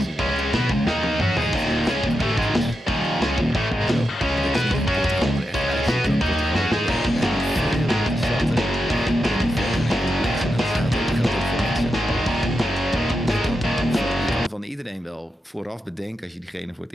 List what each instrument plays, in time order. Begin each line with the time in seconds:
0.02 crash
0.19 upright bass C#2, distorted electric guitar C#3 G#3 C#4, kick, crash
0.36 crash
0.53 upright bass B2, distorted electric guitar B3 F#4 B4, snare, crash
0.69 upright bass C#2, distorted electric guitar C#3 G#3, kick, crash
0.86 upright bass D#2, distorted electric guitar D#3 A#3 D#4, snare
1.03 high tom
1.19 upright bass F#2, distorted electric guitar F#3 C#4 F#4, mid tom
1.36 upright bass G#2, distorted electric guitar G#3 D#4 G#4, floor tom
1.52 upright bass D#1, distorted electric guitar D#2 A#2 D#3, kick, splash, crash
1.70 crash
1.86 upright bass C#2, distorted electric guitar C#3 G#3 C#4, snare, crash
2.03 upright bass D#1, distorted electric guitar D#2 A#2, kick, crash
2.20 upright bass A1, distorted electric guitar A2 E3 A3, kick, crash
2.37 upright bass G#1, distorted electric guitar G#2 D#3 G#3, kick, crash
2.54 upright bass D#1, distorted electric guitar D#2 A#2, snare, crash
2.72 crash
2.87 upright bass D#1, distorted electric guitar D#2 A#2 D#3, kick, crash
3.05 crash
3.20 upright bass C#2, distorted electric guitar C#3 G#3 C#4, snare, crash
3.37 upright bass D#1, distorted electric guitar D#2 A#2, kick, crash
3.54 upright bass A1, distorted electric guitar A2 E3 A3, kick, crash
3.71 upright bass G#1, distorted electric guitar G#2 D#3 G#3, kick, crash
3.87 upright bass D#1, distorted electric guitar D#2 A#2, snare, crash
4.05 crash
4.21 upright bass C#2, distorted electric guitar C#3 G#3 C#4, kick, crash
4.37 crash
4.55 upright bass B2, distorted electric guitar B3 F#4 B4, snare, crash
4.71 upright bass C#2, distorted electric guitar C#3 G#3, kick, crash
4.87 upright bass F#2, distorted electric guitar F#3 C#4 F#4, kick, crash
5.04 upright bass F#2, distorted electric guitar F#3 C#4 F#4, kick, crash
5.19 upright bass C#2, distorted electric guitar C#3 G#3, snare, crash
5.37 crash
5.54 upright bass C#2, distorted electric guitar C#3 G#3 C#4, kick, crash
5.71 crash
5.87 upright bass B2, distorted electric guitar B3 F#4 B4, snare, crash
6.05 upright bass C#2, distorted electric guitar C#3 G#3, kick, crash
6.21 upright bass D#2, distorted electric guitar D#3 A#3 D#4, kick, crash
6.38 crash
6.54 upright bass F#2, distorted electric guitar F#3 C#4 F#4, snare
6.71 upright bass G#2, distorted electric guitar G#3 D#4 G#4, snare
6.88 upright bass D#1, distorted electric guitar D#2 A#2 D#3, kick, crash
7.04 upright bass D#1, distorted electric guitar D#2 A#2, kick, ride
7.21 upright bass F#1, distorted electric guitar F#2 C#3 F#3, snare, ride
7.40 ride
7.56 upright bass D#1, distorted electric guitar D#2 A#2 D#3, kick, ride
7.72 upright bass D#1, distorted electric guitar D#2 A#2, kick, ride
7.88 upright bass G#1, distorted electric guitar G#2 D#3 G#3, snare, ride
8.06 upright bass D#1, distorted electric guitar D#2 A#2, kick, ride
8.23 upright bass D#1, distorted electric guitar D#2 A#2 D#3, kick, ride
8.40 upright bass D#1, distorted electric guitar D#2 A#2, kick, ride
8.56 upright bass F#1, distorted electric guitar F#2 C#3 F#3, snare, ride
8.74 ride
8.90 upright bass D#1, distorted electric guitar D#2 A#2 D#3, kick, ride
9.06 upright bass D#1, distorted electric guitar D#2 A#2, kick, ride
9.22 upright bass G#1, distorted electric guitar G#2 D#3 G#3, snare, ride
9.40 upright bass D#1, distorted electric guitar D#2 A#2, kick, ride
9.56 upright bass D#1, distorted electric guitar D#2 A#2 D#3, kick, crash
9.73 upright bass D#1, distorted electric guitar D#2 A#2, kick, ride
9.90 upright bass F#1, distorted electric guitar F#2 C#3 F#3, snare, ride
10.07 ride
10.24 upright bass D#1, distorted electric guitar D#2 A#2 D#3, kick, ride
10.41 upright bass D#1, distorted electric guitar D#2 A#2, kick, ride
10.57 upright bass G#1, distorted electric guitar G#2 D#3, snare, ride
10.61 distorted electric guitar G#3
10.75 upright bass D#1, distorted electric guitar D#2 A#2, kick, ride
10.91 upright bass D#1, distorted electric guitar D#2 A#2 D#3, kick, ride
11.08 upright bass D#1, distorted electric guitar D#2 A#2, kick, ride
11.24 upright bass F#1, distorted electric guitar F#2 C#3 F#3, snare, ride
11.41 ride
11.59 upright bass D#1, distorted electric guitar D#2 A#2 D#3, kick, ride
11.75 upright bass D#1, distorted electric guitar D#2 A#2, kick, ride
11.93 upright bass G#1, distorted electric guitar G#2 D#3 G#3, snare
12.08 floor tom
12.26 upright bass D#1, distorted electric guitar D#2 A#2 D#3, kick, crash
12.43 upright bass D#1, distorted electric guitar D#2 A#2, kick, ride
12.59 upright bass F#1, distorted electric guitar F#2 C#3 F#3, snare, ride
12.76 ride
12.92 upright bass D#1, distorted electric guitar D#2 A#2, kick, ride
12.97 distorted electric guitar D#3
13.09 upright bass D#1, distorted electric guitar D#2 A#2, kick, ride
13.27 upright bass G#1, distorted electric guitar G#2 D#3 G#3, snare, ride
13.44 upright bass D#1, distorted electric guitar D#2 A#2, kick, ride
13.61 upright bass D#1, distorted electric guitar D#2 A#2 D#3, kick, ride
13.77 upright bass D#1, distorted electric guitar D#2 A#2, kick, ride
13.94 upright bass F#1, distorted electric guitar F#2 C#3 F#3, snare, ride
14.11 ride
14.28 upright bass D#1, distorted electric guitar D#2 A#2 D#3, kick, ride